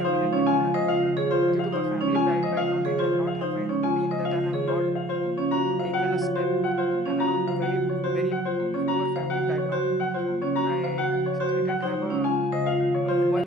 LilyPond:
<<
  \new Staff \with { instrumentName = "Grand piano" } { \time 3/4 \key ges \lydian \tempo 4 = 107 c''16 r16 des''16 aes''16 r16 ees''16 f''16 r16 des''16 c''16 r16 f''16 | c''16 r16 des''16 aes''16 r16 ees''16 f''16 r16 des''16 c''16 r16 f''16 | c''16 r16 des''16 aes''16 r16 ees''16 f''16 r16 des''16 c''16 r16 f''16 | c''16 r16 des''16 bes''16 r16 f''16 ges''16 r16 des''16 c''16 r16 ges''16 |
c''16 r16 des''16 bes''16 r16 f''16 ges''16 r16 des''16 c''16 r16 ges''16 | c''16 r16 des''16 bes''16 r16 f''16 ges''16 r16 des''16 c''16 r16 ges''16 | c''16 r16 des''16 bes''16 r16 f''16 ges''16 r16 des''16 c''16 r16 ges''16 | c''16 r8 aes''16 r16 ees''16 f''16 r16 des''16 c''16 r16 f''16 | }
  \new Staff \with { instrumentName = "French horn" } { \time 3/4 \key ges \lydian f'2~ f'8. r16 | r2. | r2. | f'2.~ |
f'2~ f'8. r16 | r2. | r2. | f'2. | }
  \new Staff \with { instrumentName = "Vibraphone" } { \time 3/4 \key ges \lydian ees'16 r16 des'16 f'16 r16 c''16 f'16 r16 aes'16 f'16 r8 | ees'16 r16 des'16 f'16 r16 c''16 f'16 r16 aes'16 f'16 r8 | ees'16 r16 des'16 f'16 r16 c''16 f'16 r16 aes'16 f'16 r8 | f'16 r16 des'16 ges'16 r16 c''16 ges'16 r8 ges'16 r8 |
f'16 r16 des'16 ges'16 r16 c''16 ges'16 r8 ges'16 r8 | f'16 r16 des'16 ges'16 r16 c''16 ges'16 r8 ges'16 r8 | f'16 r16 des'16 ges'16 r16 c''16 ges'16 r8 ges'16 r8 | ees'16 r16 des'16 f'16 r16 c''16 f'16 r8 f'16 r8 | }
  \new Staff \with { instrumentName = "Marimba" } { \clef bass \time 3/4 \key ges \lydian r16 aes16 des16 r16 f16 des16 r16 ees16 r8 f16 r16 | r16 aes16 des16 r16 f16 des16 r16 ees16 r8 f16 r16 | r16 aes16 des16 r16 f16 des16 r16 ees16 r8 f16 r16 | r16 bes16 des16 r16 ges16 des16 r16 f16 r8 ges16 r16 |
r16 bes16 r8 ges16 des16 r16 f16 r8 ges16 r16 | r16 bes16 des16 r8 des16 r16 f16 r8 ges16 r16 | r16 bes16 des16 r8 des16 r16 f16 r8 ges16 r16 | r16 aes16 des16 r8 des16 r16 ees16 r8 f16 r16 | }
>>